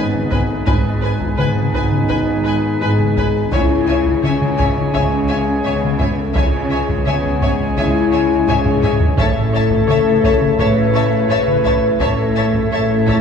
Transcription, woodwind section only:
Already playing: D#4 G#4 B4 G#5
0.66 D#4 G#4 B4 G#5
3.53 C#4 G#4 C#5 G#5
6.36 C#4 G#4 C#5 G#5
9.17 E4 A4 C#5 E5
12.00 E4 A4 C#5 E5

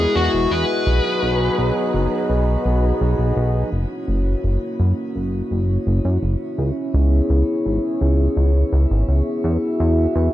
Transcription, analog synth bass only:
0.16 E2
0.33 E1
0.51 E2
0.87 B1
1.22 B1
1.58 B1
1.94 F#1
2.30 B1
2.65 B1
3.01 B1
3.19 B1
3.37 B1
3.72 F#1
4.08 F#1
4.44 F#1
4.80 F#2
5.15 F#1
5.51 F#1
5.87 F#1
6.05 F#2
6.23 F#1
6.58 C#2
6.94 C#2
7.30 C#2
7.66 G#1
8.01 C#2
8.37 C#2
8.73 C#2
8.91 G#1
9.08 C#2
9.44 E2
9.80 E2
10.15 E2

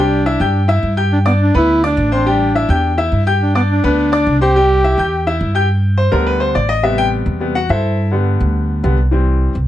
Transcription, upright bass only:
Already playing: C2
0.40 G2
0.83 G2
1.54 D2
1.97 A1
2.69 E2
3.12 G2
3.84 D2
4.27 C2
4.98 E2
5.41 G2
6.12 D2
6.55 A1
7.26 E2
7.69 G2
8.40 D2
8.84 C2
9.55 C2

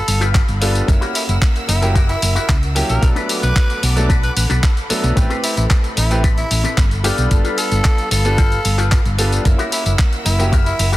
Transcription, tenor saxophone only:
Already playing: A4
1.15 E4
1.29 E4
1.69 E4
2.09 E4
2.36 E4
2.89 A#4
3.43 B4
4.23 B4
4.37 B4
5.44 E4
5.57 E4
5.97 E4
6.38 E4
7.04 G4
7.18 G4
7.58 A4
8.11 A4
9.72 E4
9.86 E4
10.25 E4
10.66 E4
10.93 E4

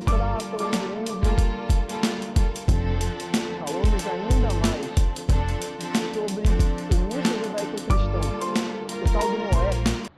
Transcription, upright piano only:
0.07 D5 D6
0.60 D5 D6
7.90 D5 D6
8.41 C5 C6
9.19 A#4 A#5
9.55 C5 C6

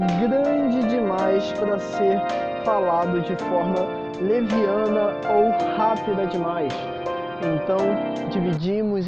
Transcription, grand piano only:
Already playing: E3 A#3 D4 F5 G5
0.46 E5
0.83 D5
1.18 G3 A#3 D#4 D#5
1.58 D#5
1.93 F5
2.30 D5
2.60 D5
2.67 C5
3.04 A#4
3.39 A3 C4 D4 A4
4.50 A3 C4 D4 C5
4.89 D5
5.25 F5
5.59 F3 B3 D#4
5.79 A5
7.06 C5
7.42 D5
7.78 E3 A#3 D4 E5

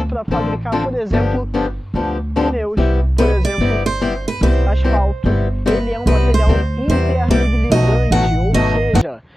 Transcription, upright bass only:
Already playing: D2
0.28 A1
1.11 G1
1.94 D2
2.77 C2
3.58 G1
4.41 C2
5.24 G1
6.06 C2
6.47 D2
6.88 E2
7.28 C2
7.70 B1
8.11 A1
8.53 G#1
8.93 F#1

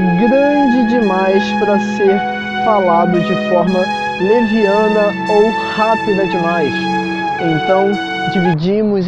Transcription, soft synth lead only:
Already playing: G#5
1.01 G#5
2.07 F#5
3.14 D#5
3.67 G#5
4.20 A5
5.26 A5
6.32 G#5
7.38 F#5
7.92 F#5
8.45 G#5

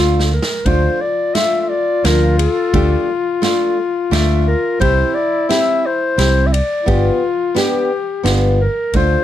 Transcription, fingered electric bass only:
Already playing: D2
0.65 D2
2.04 D2
2.74 D2
4.12 D2
4.81 C2
6.18 C2
6.88 G1
8.24 G1
8.94 D2

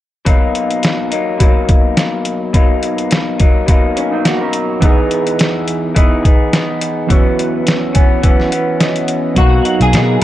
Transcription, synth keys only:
4.80 E3 B3 D#4
4.85 G#4
7.07 E3 B3 C#4
7.12 F#4
7.95 G#5
8.24 F#5
8.80 D#5
9.35 F#3 B3 D#4
9.39 A#5

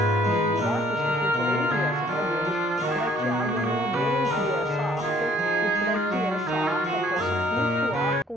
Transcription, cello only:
Already playing: G#2
0.25 G#3
0.61 A#2
0.98 D3
1.35 B2
1.73 D3
2.09 D#3
2.46 F3
2.83 D#3
3.20 B2
3.57 A#2
3.95 C#3
4.30 D#3
4.66 D3
5.02 D#3
5.39 F3
5.75 G#3
6.11 F#3
6.47 D#3
6.84 F3
7.20 F#2
7.57 A#2
7.93 C#3

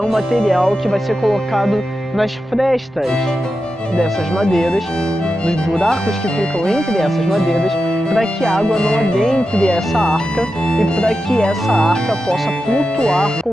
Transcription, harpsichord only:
Already playing: B2 G4
0.10 C4 E4 G4
0.15 C3
3.03 C4 E4 G4
3.07 C3
3.43 B2
3.79 A2
4.15 G2
4.50 F2
4.86 E2
5.22 G2
5.57 F2
5.88 B3 F4 G4
5.93 G2
6.28 D3
6.64 G3
6.99 E3
7.30 C4 E4 G4
7.34 C3
7.70 E3
8.05 G3
8.40 E3
8.71 A3 D4 F4
8.76 D3
9.12 B2
9.47 G2
9.84 E2
10.19 D2
10.54 E2
10.89 F2
11.25 G2
11.56 A3 C#4 G4
11.60 A2
11.95 B2
12.30 D3
12.65 C#3
12.95 A3 D4 A4
13.00 D3
13.35 E3

